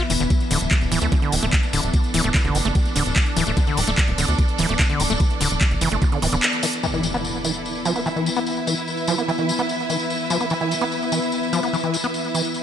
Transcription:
Already playing: E3 B3 E4 B4 E5
0.10 E1 E3, open hi-hat, tambourine
0.20 E1 D3, closed hi-hat, tambourine
0.30 D4, kick, closed hi-hat, tambourine
0.40 closed hi-hat, tambourine
0.50 D1 D3 A4, open hi-hat, tambourine
0.61 D1, closed hi-hat, tambourine
0.71 kick, clap, closed hi-hat, tambourine
0.81 D1, closed hi-hat, tambourine
0.92 D1 E3, open hi-hat, tambourine
1.02 D2 A3, closed hi-hat, tambourine
1.12 D3, kick, closed hi-hat, tambourine
1.22 D3, closed hi-hat, tambourine
1.32 D1 E3, open hi-hat, tambourine
1.42 D1 A3, tambourine
1.50 D5, kick, clap, closed hi-hat, tambourine
1.63 closed hi-hat, tambourine
1.73 D1 D3, open hi-hat, tambourine
1.83 D1, closed hi-hat, tambourine
1.93 kick, closed hi-hat, tambourine
2.04 closed hi-hat, tambourine
2.14 D1 E3, open hi-hat, tambourine
2.24 D1 A3, closed hi-hat, tambourine
2.34 D3, kick, clap, closed hi-hat, tambourine
2.45 F#1 D3, closed hi-hat, tambourine
2.55 F#1 E3, open hi-hat, tambourine
2.65 F#1 A3, closed hi-hat, tambourine
2.75 kick, closed hi-hat, tambourine
2.85 closed hi-hat, tambourine
2.96 D1 D3, open hi-hat, tambourine
3.06 D1, closed hi-hat, tambourine
3.16 kick, clap, closed hi-hat, tambourine
3.26 closed hi-hat, tambourine
3.36 D1 E3, open hi-hat, tambourine
3.47 D1 A3, closed hi-hat, tambourine
3.57 D3, kick, closed hi-hat, tambourine
3.67 D3, closed hi-hat, tambourine
3.77 D1 E3, open hi-hat, tambourine
3.87 D1 A3, closed hi-hat, tambourine
3.98 kick, clap, closed hi-hat, tambourine
4.08 D1, closed hi-hat, tambourine
4.18 D1 D3, open hi-hat, tambourine
4.28 D2, closed hi-hat, tambourine
4.39 kick, closed hi-hat, tambourine
4.48 closed hi-hat, tambourine
4.58 D1 E3, open hi-hat, tambourine
4.69 D1 A3, closed hi-hat, tambourine
4.79 D3, kick, clap, closed hi-hat, tambourine
4.90 D3, closed hi-hat, tambourine
5.00 D1 E3, open hi-hat, tambourine
5.10 D1 A3, closed hi-hat, tambourine
5.20 kick, closed hi-hat, tambourine
5.30 closed hi-hat, tambourine
5.41 D1 D3, open hi-hat, tambourine
5.51 D1, tambourine
5.61 kick, clap, closed hi-hat, tambourine
5.71 F#1, closed hi-hat, tambourine
5.81 F#1 E3, open hi-hat, tambourine
5.91 F#1 A3, closed hi-hat, tambourine
6.02 D3, kick, closed hi-hat, tambourine
6.12 D3, closed hi-hat, tambourine
6.22 D1 E3, open hi-hat, tambourine
6.32 D1 D3, closed hi-hat, tambourine
6.42 clap, closed hi-hat, tambourine
6.53 closed hi-hat, tambourine
6.63 E3, open hi-hat, tambourine
6.73 closed hi-hat, tambourine
6.83 E3 B3 E4, closed hi-hat, tambourine, impact
6.94 E3, closed hi-hat, tambourine
7.03 F3, closed hi-hat, tambourine
7.14 B3, closed hi-hat, tambourine
7.24 B4, closed hi-hat, tambourine
7.34 closed hi-hat, tambourine
7.44 E3, closed hi-hat, tambourine
7.54 closed hi-hat, tambourine
7.65 closed hi-hat, tambourine
7.75 closed hi-hat, tambourine
7.85 F3, closed hi-hat, tambourine
7.90 E5
7.96 B3, closed hi-hat, tambourine
8.06 E3, closed hi-hat, tambourine
8.16 E3, closed hi-hat, tambourine
8.26 F3, closed hi-hat, tambourine
8.36 B3, closed hi-hat, tambourine
8.46 closed hi-hat, tambourine
8.57 closed hi-hat, tambourine
8.67 E3, closed hi-hat, tambourine
8.77 closed hi-hat, tambourine
8.88 closed hi-hat, tambourine
8.97 closed hi-hat, tambourine
9.07 F3, closed hi-hat, tambourine
9.18 B3, closed hi-hat, tambourine
9.28 E3, closed hi-hat, tambourine
9.38 E3, closed hi-hat, tambourine
9.49 F3, closed hi-hat, tambourine
9.59 B3, closed hi-hat, tambourine
9.69 closed hi-hat, tambourine
9.79 closed hi-hat, tambourine
9.90 E3, closed hi-hat, tambourine
10.00 closed hi-hat, tambourine
10.10 closed hi-hat, tambourine
10.20 closed hi-hat, tambourine
10.30 F3, closed hi-hat, tambourine
10.41 B3, closed hi-hat, tambourine
10.50 E3, closed hi-hat, tambourine
10.61 E3, closed hi-hat, tambourine
10.71 F3, closed hi-hat, tambourine
10.81 B3, closed hi-hat, tambourine
10.92 closed hi-hat, tambourine
11.02 closed hi-hat, tambourine
11.12 E3, closed hi-hat, tambourine
11.22 closed hi-hat, tambourine
11.32 closed hi-hat, tambourine
11.43 closed hi-hat, tambourine
11.53 F3, closed hi-hat, tambourine
11.63 B3, closed hi-hat, tambourine
11.73 E3, closed hi-hat, tambourine
11.83 E3, closed hi-hat, tambourine
11.94 F3, closed hi-hat, tambourine
12.04 B3, closed hi-hat, tambourine
12.14 closed hi-hat, tambourine
12.24 closed hi-hat, tambourine
12.34 E3, closed hi-hat, tambourine
12.45 closed hi-hat, tambourine
12.54 closed hi-hat, tambourine

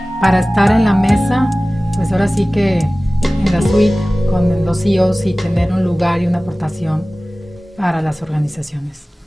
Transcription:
Already playing: D#3 A#3 C#4 F5 F#5 A#5
0.23 A#1 G#5, closed hi-hat
0.67 F#5, kick, closed hi-hat
1.09 A1 G#3 B3 C#4 G#5, kick, closed hi-hat
1.52 closed hi-hat
1.93 closed hi-hat
2.37 closed hi-hat
2.81 F#1, closed hi-hat
3.22 D#2 G#3 B3 C#4, snare, closed hi-hat
3.46 snare
3.58 G#3 F#4
3.65 G#1 A#4, kick, crash
3.69 B4 C#5
5.38 snare
5.57 kick

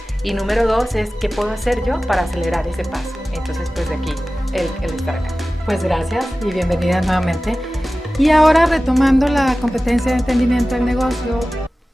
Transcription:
Already playing: B4
0.09 G1, kick, closed hi-hat
0.19 closed hi-hat
0.29 finger snap
0.39 closed hi-hat
0.50 kick, snare, closed hi-hat
0.60 closed hi-hat
0.70 finger snap
0.80 closed hi-hat
0.90 G2, kick, closed hi-hat
1.11 D1
1.21 kick, closed hi-hat
1.31 snare, closed hi-hat
1.41 finger snap, closed hi-hat
1.62 kick, closed hi-hat
1.72 C2 C4, closed hi-hat
1.82 C4, kick
2.03 C5, finger snap, closed hi-hat
2.13 G3, kick, snare, closed hi-hat
2.23 C4
2.33 C4, finger snap
2.43 closed hi-hat
2.54 C5, kick, closed hi-hat
2.64 G3
2.74 C4, finger snap
2.84 C4, closed hi-hat
2.94 kick, snare, closed hi-hat
3.05 C5, closed hi-hat
3.15 G3, finger snap
3.25 C4, kick, closed hi-hat
3.35 C2 C4, closed hi-hat
3.45 finger snap, closed hi-hat
3.56 C5
3.66 G3, kick, closed hi-hat
3.69 kick
3.73 C4, kick
3.76 kick, snare, closed hi-hat
3.80 kick
3.83 C4, finger snap, kick, closed hi-hat
4.07 C5, kick, closed hi-hat
4.17 G1 G3, closed hi-hat
4.27 C4, finger snap
4.37 C4, kick
4.48 closed hi-hat
4.58 C5, finger snap, snare, closed hi-hat
4.68 G3, closed hi-hat
4.78 C2 C4, kick
4.88 C4, closed hi-hat
4.99 E2, finger snap, closed hi-hat
5.09 E5
5.19 B3, kick
5.29 E4, closed hi-hat
5.39 E4, finger snap, snare, closed hi-hat
5.50 kick
5.60 E5
5.70 B3, finger snap, closed hi-hat
5.80 E4, closed hi-hat
5.90 E4, kick
6.11 E5, finger snap
6.21 B3, snare, closed hi-hat
6.31 E4, kick
6.41 E4, closed hi-hat
6.52 finger snap
6.62 E2 E5, kick, closed hi-hat
6.72 B3, closed hi-hat
6.82 E4, finger snap
6.92 E4, closed hi-hat
7.03 kick, snare
7.08 closed hi-hat
7.13 E5, closed hi-hat
7.23 B3, finger snap
7.33 E4, closed hi-hat
7.43 E4, kick, cross-stick, closed hi-hat
7.54 cross-stick, closed hi-hat
7.64 E4, cross-stick
7.74 B1 D4, kick, cross-stick, closed hi-hat
7.84 F#4, cross-stick, snare, closed hi-hat
7.87 closed hi-hat
7.89 closed hi-hat
7.92 E4, closed hi-hat
8.05 G#2, cross-stick
8.15 B3, kick, cross-stick, closed hi-hat
8.25 B1 B3 E5, finger snap, closed hi-hat, crash
8.46 B4, cabasa
8.56 F#3, finger snap, closed hi-hat
8.61 D5
8.66 B3, kick, snare, closed hi-hat
8.74 B3 F#4 A4, high tom
8.96 B4, finger snap, closed hi-hat, cabasa
9.07 F#3, kick, closed hi-hat
9.17 B3
9.27 B3, finger snap
9.37 closed hi-hat, high tom
9.48 B4, kick, snare, closed hi-hat
9.58 F#3
9.68 B3, finger snap, high tom
9.78 B3, kick, closed hi-hat
9.88 B1, closed hi-hat
9.99 B4, finger snap
10.09 F#3, cabasa
10.19 B3, kick, closed hi-hat
10.29 B3, snare, closed hi-hat
10.39 finger snap, high tom
10.50 B4
10.60 F#3, kick, closed hi-hat, cabasa
10.70 A1 B3, closed hi-hat
10.80 B3
10.90 kick
11.01 B4, closed hi-hat
11.11 F#3, finger snap, snare, closed hi-hat
11.21 B3
11.31 B1 B3, kick
11.41 closed hi-hat, high tom
11.52 G1 G4, closed hi-hat
11.62 D3

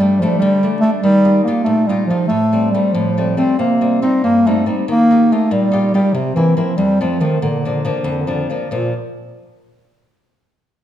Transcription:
Already playing: G2 G3
0.00 G3 A3 D4
0.19 F3 G3 A3 D4
0.38 D3 G3
0.63 G3 A3 D4
0.80 G3 A3 D4
1.02 D#3 G3
1.25 D#4 F4 G4
1.44 A#3 D#4 F4
1.48 G4
1.64 A#2 A3
1.87 G3 D#4 F4 G4
2.07 F3 D#4
2.11 F4 G4
2.28 A2 A3
2.53 G3 A3 C4
2.71 G3 A3 C4
2.93 A2 F3
3.18 G3 A3 C4
3.37 G3 A3 C4
3.59 C3 A#3
3.81 G3 C4 D#4
4.02 G3 C4 D#4
4.24 G2 A#3
4.47 G3 A3 C4 D#4
4.66 G3 C4 D#4
4.88 D#3 A#3
5.11 D#4 F4 G4
5.32 A3 D#4 F4 G4
5.51 A#2 G3
5.72 D#4 F4 G4
5.94 G3 D#4 F4 G4
6.13 C3
6.35 E3 A#3 C4 E4
6.56 F3 A#3 C4 E4
6.77 F2 G3
7.01 F3 A3 C4
7.21 D#3 F3 A3 C4
7.41 A#2 D3
7.50 D3
7.59 D3
7.65 D3 F3 A#3 D4
7.74 D3
7.81 D3
7.85 D3 F3 A#3 D4
7.94 D3
8.02 F2 D3
8.10 D3
8.18 D3
8.26 D3 F3 A#3 D4
8.33 D3
8.50 F3 A#3 D4
8.71 A#2 F3

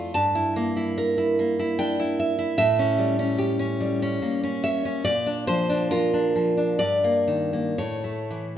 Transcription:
Already playing: F2 A3 E4 F4 D5
0.14 G2 A5
0.35 E4
0.56 A#3
0.76 E4
0.98 A#4
1.18 E4
1.39 A#3
1.59 E4
1.79 D4 G5
2.00 E4
2.20 E5
2.39 E4
2.58 A2 E5
2.79 C#4
2.98 G3
3.19 C#4
3.38 G4
3.59 C#4
3.81 G3
4.02 C#4
4.22 A#3
4.43 C#4
4.64 C#5 E5
4.85 C#4
5.05 A#2 D5
5.26 D4
5.47 F3 C5
5.69 D4
5.91 F4 A#4
6.14 D4
6.36 F3
6.57 D4
6.79 G2 D5
7.04 A#3
7.28 D#3
7.53 A#3
7.78 A2 C#5
8.04 A3
8.30 E3

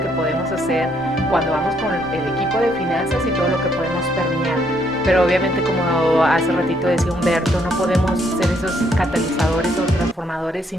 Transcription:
Already playing: C2 C3 C4 D4 E4 E5
0.09 C4
0.33 C4
0.45 C4
0.57 E4
0.69 C4 G5
0.82 C4
1.06 C4
1.17 C2 D5
1.30 G4
1.42 D5
1.54 G4
1.66 G4
1.78 D5
1.90 G4
2.03 G4
2.27 G4
2.39 G4
2.51 C5
2.63 G4
2.75 G4
2.99 G4
3.11 C2 C5 D5
3.24 C4
3.35 C5
3.48 C4
3.59 C4
3.72 C5
3.84 C4 C5
3.96 C4
4.21 C4
4.32 C4
4.45 A#4
4.56 C4 A4
4.69 C4
4.93 C4
5.05 C2 C5
5.17 C4
5.29 C5
5.42 C4
5.53 C4
5.66 C5
5.77 C4
5.90 C4
6.14 C4
6.26 C4
6.38 E4
6.50 C4
6.62 C4
6.87 C4
6.98 D2 D3 A3 F4 D5 D6, kick, closed hi-hat, riser, high woodblock
7.11 A3, closed hi-hat
7.22 F4, open hi-hat, high conga
7.35 A3, closed hi-hat
7.46 A3, kick, snare, closed hi-hat
7.59 F4, closed hi-hat
7.70 A3 F4 D5 D6, open hi-hat, high conga, high woodblock
7.83 A3, closed hi-hat
7.95 kick, closed hi-hat
8.08 A3, closed hi-hat, high conga, high woodblock
8.19 A3, open hi-hat
8.32 E4, closed hi-hat
8.43 A3 D5 F5 F6, kick, snare, closed hi-hat, high conga
8.56 A3, closed hi-hat
8.67 open hi-hat
8.80 A3, high conga
8.92 A4, kick, closed hi-hat, high woodblock
9.04 D4, closed hi-hat
9.15 A4, open hi-hat, high conga
9.28 D4, closed hi-hat
9.40 D4, kick, snare, closed hi-hat
9.53 A4, closed hi-hat
9.64 D4, open hi-hat, high conga, high woodblock
9.77 D4, closed hi-hat
9.88 kick, closed hi-hat
10.00 D4, closed hi-hat, high conga

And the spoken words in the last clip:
que podemos hacer cuando vamos con el equipo de finanzas y todo lo que podemos permear. Pero obviamente, como hace ratito decía Humberto, no podemos ser esos catalizadores o transformadores si